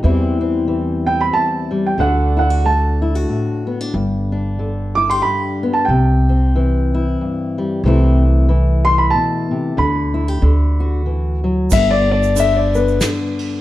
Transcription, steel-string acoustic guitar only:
0.03 1.32 E2 medium
0.03 0.66 E3 medium
0.03 1.70 G3 medium
0.03 0.40 C4 medium
0.03 1.06 E4 medium
0.41 1.95 C4 medium
0.68 1.95 E3 medium
1.07 1.99 E4 medium
1.33 1.99 E2 soft
1.71 1.98 G3 soft
1.99 4.58 D3 medium
1.99 2.64 A3 medium
1.99 3.66 D4 medium
1.99 2.36 F#4 medium
2.37 2.50 E4 medium
2.50 3.01 F#4 soft
2.65 3.91 A3 soft
3.02 3.15 E4 medium
3.15 3.94 F#4 soft
3.29 3.94 A2 soft
3.67 3.81 B3 soft
3.81 3.94 D4 soft
3.94 5.24 G2 medium
4.32 5.86 D4 soft
4.59 5.89 D3 soft
4.97 5.10 E4 medium
5.11 5.89 G4 soft
5.25 5.86 G2 soft
5.63 5.86 B3 medium
5.90 6.54 C3 medium
6.29 7.81 C4 soft
6.55 7.81 E3 medium
6.94 7.85 E4 medium
7.21 7.81 G2 medium
7.58 7.84 G3 medium
7.85 8.49 C3 medium
7.85 8.47 E3 medium
7.85 9.76 A3 medium
7.85 8.22 C4 medium
7.85 8.85 E4 medium
8.49 9.75 E3 medium
8.86 9.78 E4 medium
9.14 9.51 B2 medium
9.51 9.78 C3 medium
9.77 10.41 D3 medium
10.14 10.28 E4 medium
10.28 10.42 G4 soft
10.42 11.05 D3 medium
10.80 11.69 F#4 medium
11.06 11.43 E3 soft
11.44 11.72 F#3 medium
11.71 13.61 G2 medium
12.10 13.61 D4 medium
12.36 13.01 D3 medium
12.75 13.61 B3 medium
13.02 13.61 D3 soft

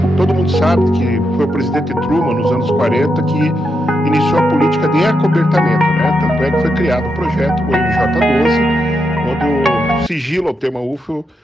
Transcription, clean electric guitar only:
0.04 0.50 F#4 medium
0.54 0.76 G#4 medium
0.77 1.45 A#4 medium
1.97 3.85 B4 loud
3.88 4.34 G#4 medium
4.38 4.60 A#4 medium
4.60 5.53 G#4 medium
5.57 5.80 F#4 medium
5.81 7.69 A#4 loud
7.74 8.19 F#4 loud
8.22 8.44 G#4 medium
8.45 9.13 A#4 medium
9.66 10.06 C#5 loud

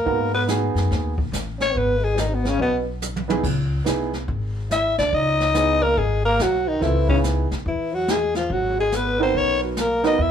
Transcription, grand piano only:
0.05 0.30 B3 medium
0.05 0.30 D#4 medium
0.05 0.31 F#4 medium
0.05 0.31 A#4 medium
0.47 1.12 B3 medium
0.47 1.12 D#4 medium
0.47 1.12 F#4 medium
0.47 1.12 G#4 medium
3.28 3.42 B3 medium
3.28 3.42 D#4 medium
3.28 3.42 E4 medium
3.28 3.43 G#4 medium
3.85 4.10 B3 medium
3.85 4.10 D#4 soft
3.85 4.10 E4 medium
3.85 4.11 G#4 medium
5.54 5.79 B3 medium
5.54 5.79 D#4 soft
5.54 5.79 E4 soft
5.54 5.80 G#4 medium
6.80 7.05 C4 medium
6.80 7.05 E4 soft
6.80 7.06 F4 medium
6.80 7.06 A4 medium
7.07 7.45 B3 medium
7.07 7.45 D#4 medium
7.07 7.45 E4 medium
7.07 7.46 G#4 medium
9.19 9.73 B3 medium
9.19 9.74 D#4 medium
9.19 9.74 F#4 medium
9.19 9.74 A#4 medium
10.03 10.17 B3 medium
10.03 10.17 D#4 medium
10.03 10.18 F#4 medium
10.03 10.18 A#4 medium

